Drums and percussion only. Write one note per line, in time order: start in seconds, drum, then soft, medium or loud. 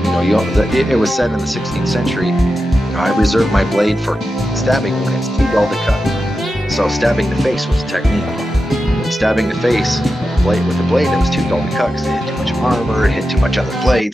0.04 closed hi-hat medium
0.38 closed hi-hat medium
0.54 kick medium
0.54 closed hi-hat medium
0.72 snare loud
0.72 closed hi-hat medium
1.05 closed hi-hat medium
1.39 closed hi-hat medium
1.71 closed hi-hat medium
1.89 snare soft
1.89 closed hi-hat medium
2.05 snare loud
2.05 closed hi-hat medium
2.39 kick medium
2.39 closed hi-hat medium
2.56 closed hi-hat medium
2.72 kick loud
2.72 closed hi-hat medium
3.06 closed hi-hat medium
3.22 kick medium
3.22 closed hi-hat medium
3.38 snare loud
3.38 closed hi-hat medium
3.55 kick medium
3.72 closed hi-hat medium
4.04 closed hi-hat medium
4.38 closed hi-hat medium
4.72 snare medium
4.72 closed hi-hat medium
5.05 closed hi-hat medium
5.22 closed hi-hat medium
5.38 kick loud
5.38 closed hi-hat medium
5.72 closed hi-hat medium
5.89 kick medium
5.89 closed hi-hat medium
6.06 snare loud
6.06 closed hi-hat medium
6.38 closed hi-hat medium
6.72 closed hi-hat medium
7.05 closed hi-hat medium
7.22 closed hi-hat medium
7.38 snare medium
7.38 closed hi-hat medium
7.72 kick medium
7.72 closed hi-hat medium
7.89 closed hi-hat medium
8.05 kick loud
8.05 closed hi-hat medium
8.38 closed hi-hat medium
8.54 kick medium
8.54 closed hi-hat medium
8.71 snare loud
8.71 closed hi-hat medium
8.88 kick medium
9.04 closed hi-hat medium
9.38 closed hi-hat medium
9.70 closed hi-hat medium
10.04 snare loud
10.04 closed hi-hat medium
10.37 kick loud
10.37 closed hi-hat medium
10.54 closed hi-hat medium
10.71 closed hi-hat medium
11.04 closed hi-hat medium
11.21 kick medium
11.21 closed hi-hat medium
11.37 snare loud
11.37 closed hi-hat medium
11.71 closed hi-hat medium
12.04 closed hi-hat medium
12.37 closed hi-hat medium
12.54 closed hi-hat medium
12.71 snare loud
12.71 closed hi-hat medium
13.04 kick medium
13.04 closed hi-hat medium
13.21 closed hi-hat medium
13.37 kick loud
13.37 closed hi-hat medium
13.70 closed hi-hat medium
13.87 kick medium
13.87 closed hi-hat medium